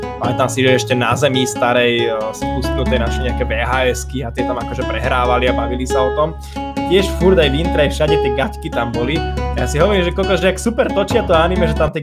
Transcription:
Already playing: upright bass C#2
0.02 nylon-string guitar B3
0.24 upright bass A1, nylon-string guitar C#4, frame drum
0.45 frame drum
0.67 nylon-string guitar G#4
0.89 nylon-string guitar C#4, frame drum
1.11 frame drum
1.34 nylon-string guitar G#4
1.55 nylon-string guitar C#4
1.77 frame drum
1.98 nylon-string guitar G#4, frame drum
2.21 nylon-string guitar B3
2.42 upright bass C#2, nylon-string guitar C#4
2.64 nylon-string guitar E4
2.86 nylon-string guitar A3
3.07 nylon-string guitar F#4
3.29 nylon-string guitar C#4
3.73 nylon-string guitar F#4
4.38 nylon-string guitar C#4
4.61 upright bass C#2, nylon-string guitar C#4
4.81 nylon-string guitar E4
5.04 nylon-string guitar B3
5.25 nylon-string guitar G#4
5.47 nylon-string guitar C#4
5.90 nylon-string guitar G#4
6.56 nylon-string guitar C#4
6.77 upright bass C#2, nylon-string guitar C#4
6.99 nylon-string guitar E4
7.20 nylon-string guitar A3
7.42 nylon-string guitar F#4
7.64 nylon-string guitar C#4
8.08 nylon-string guitar G#4
8.72 nylon-string guitar C#4
8.93 upright bass C#2, nylon-string guitar D#4
9.15 nylon-string guitar F#4
9.37 nylon-string guitar B3
9.58 nylon-string guitar F#4
9.80 nylon-string guitar B3
10.23 nylon-string guitar F#4
10.89 nylon-string guitar C#4
11.10 upright bass C#2, nylon-string guitar C#4, frame drum
11.32 nylon-string guitar E4, frame drum
11.56 nylon-string guitar A3
11.76 nylon-string guitar F#4

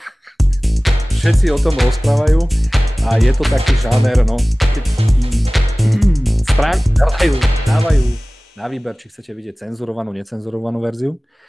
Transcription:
0.40 kick, closed hi-hat, shaker
0.53 closed hi-hat
0.63 analog synth bass A1, open hi-hat, shaker
0.76 closed hi-hat
0.86 kick, snare, clap, closed hi-hat, shaker
1.00 closed hi-hat
1.10 analog synth bass A1, open hi-hat
1.23 analog synth bass A2, snare, closed hi-hat
1.34 kick, closed hi-hat, shaker
1.47 snare, closed hi-hat
1.57 analog synth bass A1, open hi-hat, shaker
1.69 snare, closed hi-hat
1.80 kick, snare, clap, closed hi-hat, shaker
1.94 closed hi-hat
2.04 analog synth bass A2, open hi-hat, shaker
2.17 closed hi-hat
2.27 kick, closed hi-hat, shaker
2.40 closed hi-hat
2.50 analog synth bass A1, open hi-hat, shaker
2.64 closed hi-hat
2.74 kick, snare, clap, closed hi-hat, shaker
2.87 closed hi-hat
2.98 analog synth bass A1, open hi-hat, shaker
3.10 analog synth bass A2, snare, closed hi-hat
3.21 kick, snare, closed hi-hat, shaker
3.34 closed hi-hat
3.44 analog synth bass A1, clap, open hi-hat, shaker
3.58 snare, closed hi-hat, shaker
3.67 kick, clap, closed hi-hat
3.81 closed hi-hat, shaker
3.91 analog synth bass A2, snare, open hi-hat, shaker
4.05 closed hi-hat
4.15 kick, closed hi-hat, shaker
4.28 closed hi-hat
4.38 analog synth bass A1, open hi-hat, shaker
4.51 closed hi-hat
4.61 kick, snare, clap, closed hi-hat, shaker
4.75 closed hi-hat
4.85 analog synth bass A1, open hi-hat
4.98 analog synth bass A2, snare, closed hi-hat
5.08 kick, closed hi-hat, shaker
5.22 snare, closed hi-hat
5.31 analog synth bass A1, open hi-hat, shaker
5.45 snare, closed hi-hat
5.55 kick, snare, clap, closed hi-hat, shaker
5.69 closed hi-hat
5.79 analog synth bass A2, open hi-hat, shaker
5.92 closed hi-hat
6.02 kick, closed hi-hat, shaker
6.15 closed hi-hat
6.26 analog synth bass A1, open hi-hat, shaker
6.39 closed hi-hat
6.49 kick, snare, clap, closed hi-hat, shaker
6.62 closed hi-hat
6.73 analog synth bass A1, open hi-hat, shaker
6.86 analog synth bass A2, kick, closed hi-hat
6.96 kick, closed hi-hat, shaker
7.09 snare, closed hi-hat
7.19 analog synth bass A1, clap, open hi-hat, shaker
7.33 snare, closed hi-hat
7.42 kick, snare, clap, closed hi-hat, shaker
7.56 closed hi-hat
7.66 analog synth bass A2, open hi-hat, shaker
7.79 snare, closed hi-hat
7.90 analog synth bass A1, kick, crash

